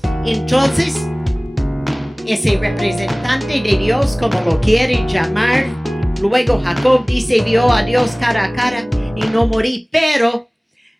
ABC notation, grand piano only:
X:1
M:4/4
L:1/16
Q:"Swing 16ths" 1/4=98
K:Ebm
V:1 name="Grand piano" clef=bass
E,,8 z2 D,,3 z3 | B,,,8 B,,,2 B,,,2 B,,2 B,,,2 | E,,8 z2 D,,3 z3 | B,,,8 z2 B,,,2 z4 |]